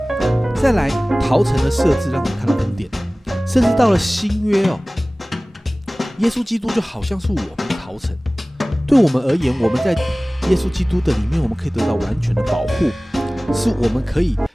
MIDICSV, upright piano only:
0, 0, Header, 1, 2, 480
1, 0, Start_track
1, 0, Tempo, 340522
1, 1731, Time_signature, 4, 2, 24, 8
1, 20388, End_track
2, 0, Start_track
2, 0, Title_t, "Upright piano"
2, 0, Program_c, 0, 0
2, 0, Note_on_c, 0, 75, 71
2, 136, Note_on_c, 0, 73, 89
2, 144, Note_off_c, 0, 75, 0
2, 258, Note_on_c, 0, 58, 68
2, 271, Note_on_c, 0, 60, 61
2, 283, Note_on_c, 0, 63, 55
2, 283, Note_on_c, 0, 66, 70
2, 293, Note_off_c, 0, 73, 0
2, 339, Note_on_c, 0, 72, 79
2, 618, Note_off_c, 0, 72, 0
2, 619, Note_on_c, 0, 71, 85
2, 754, Note_off_c, 0, 58, 0
2, 761, Note_off_c, 0, 60, 0
2, 767, Note_off_c, 0, 63, 0
2, 767, Note_off_c, 0, 66, 0
2, 775, Note_off_c, 0, 71, 0
2, 814, Note_on_c, 0, 69, 79
2, 1085, Note_on_c, 0, 61, 60
2, 1095, Note_off_c, 0, 69, 0
2, 1248, Note_off_c, 0, 61, 0
2, 1295, Note_on_c, 0, 65, 75
2, 1540, Note_on_c, 0, 60, 80
2, 1541, Note_off_c, 0, 65, 0
2, 1550, Note_on_c, 0, 61, 78
2, 1562, Note_on_c, 0, 65, 84
2, 1566, Note_on_c, 0, 68, 94
2, 1728, Note_off_c, 0, 68, 0
2, 1751, Note_on_c, 0, 67, 75
2, 2044, Note_off_c, 0, 67, 0
2, 2053, Note_on_c, 0, 68, 81
2, 2166, Note_off_c, 0, 60, 0
2, 2172, Note_off_c, 0, 61, 0
2, 2178, Note_off_c, 0, 65, 0
2, 2212, Note_off_c, 0, 68, 0
2, 2246, Note_on_c, 0, 70, 73
2, 2497, Note_on_c, 0, 60, 69
2, 2507, Note_on_c, 0, 61, 64
2, 2514, Note_on_c, 0, 65, 69
2, 2525, Note_on_c, 0, 72, 89
2, 2529, Note_on_c, 0, 68, 76
2, 2532, Note_off_c, 0, 70, 0
2, 2662, Note_off_c, 0, 60, 0
2, 2667, Note_off_c, 0, 61, 0
2, 2671, Note_off_c, 0, 65, 0
2, 2678, Note_off_c, 0, 68, 0
2, 2688, Note_off_c, 0, 72, 0
2, 2711, Note_on_c, 0, 73, 81
2, 3004, Note_off_c, 0, 73, 0
2, 3004, Note_on_c, 0, 65, 79
2, 3105, Note_off_c, 0, 65, 0
2, 3471, Note_on_c, 0, 58, 76
2, 3495, Note_on_c, 0, 62, 71
2, 3495, Note_on_c, 0, 65, 72
2, 3514, Note_on_c, 0, 72, 75
2, 3629, Note_off_c, 0, 58, 0
2, 3641, Note_off_c, 0, 62, 0
2, 3641, Note_off_c, 0, 65, 0
2, 3651, Note_off_c, 0, 72, 0
2, 4659, Note_on_c, 0, 73, 72
2, 5073, Note_on_c, 0, 58, 73
2, 5083, Note_on_c, 0, 61, 63
2, 5084, Note_off_c, 0, 73, 0
2, 5092, Note_on_c, 0, 64, 61
2, 5101, Note_on_c, 0, 68, 74
2, 5136, Note_on_c, 0, 76, 103
2, 5310, Note_off_c, 0, 76, 0
2, 5563, Note_off_c, 0, 58, 0
2, 5568, Note_off_c, 0, 61, 0
2, 5573, Note_off_c, 0, 64, 0
2, 5577, Note_off_c, 0, 68, 0
2, 13576, Note_on_c, 0, 72, 75
2, 13732, Note_off_c, 0, 72, 0
2, 13786, Note_on_c, 0, 76, 77
2, 14060, Note_off_c, 0, 76, 0
2, 14082, Note_on_c, 0, 72, 71
2, 14509, Note_off_c, 0, 72, 0
2, 14686, Note_on_c, 0, 57, 57
2, 14689, Note_on_c, 0, 60, 56
2, 14705, Note_on_c, 0, 67, 62
2, 14710, Note_on_c, 0, 64, 52
2, 14968, Note_off_c, 0, 57, 0
2, 14970, Note_off_c, 0, 60, 0
2, 14978, Note_off_c, 0, 67, 0
2, 14980, Note_off_c, 0, 64, 0
2, 16612, Note_on_c, 0, 57, 72
2, 16620, Note_on_c, 0, 61, 62
2, 16632, Note_on_c, 0, 63, 67
2, 16638, Note_on_c, 0, 68, 75
2, 16892, Note_off_c, 0, 57, 0
2, 16896, Note_off_c, 0, 61, 0
2, 16902, Note_off_c, 0, 63, 0
2, 16905, Note_off_c, 0, 68, 0
2, 17433, Note_on_c, 0, 72, 74
2, 17582, Note_off_c, 0, 72, 0
2, 17598, Note_on_c, 0, 75, 79
2, 17888, Note_off_c, 0, 75, 0
2, 17891, Note_on_c, 0, 73, 73
2, 18334, Note_off_c, 0, 73, 0
2, 18517, Note_on_c, 0, 61, 54
2, 18520, Note_on_c, 0, 60, 57
2, 18529, Note_on_c, 0, 65, 60
2, 18546, Note_on_c, 0, 68, 68
2, 18986, Note_on_c, 0, 58, 61
2, 18987, Note_off_c, 0, 65, 0
2, 19000, Note_on_c, 0, 62, 58
2, 19005, Note_off_c, 0, 61, 0
2, 19007, Note_off_c, 0, 60, 0
2, 19009, Note_on_c, 0, 65, 55
2, 19014, Note_on_c, 0, 69, 70
2, 19019, Note_off_c, 0, 68, 0
2, 19280, Note_off_c, 0, 58, 0
2, 19287, Note_off_c, 0, 62, 0
2, 19291, Note_off_c, 0, 65, 0
2, 19294, Note_off_c, 0, 69, 0
2, 20261, Note_on_c, 0, 58, 71
2, 20269, Note_on_c, 0, 61, 63
2, 20276, Note_on_c, 0, 64, 64
2, 20295, Note_on_c, 0, 68, 79
2, 20388, Note_off_c, 0, 58, 0
2, 20388, Note_off_c, 0, 61, 0
2, 20388, Note_off_c, 0, 64, 0
2, 20388, Note_off_c, 0, 68, 0
2, 20388, End_track
0, 0, End_of_file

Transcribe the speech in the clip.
再来，逃城的设置让我们看到恩典，甚至到了新约哦，耶稣基督就好像是我们的逃城。对我们而言，我们在耶稣基督的里面，我们可以得到完全的保护，是我们可以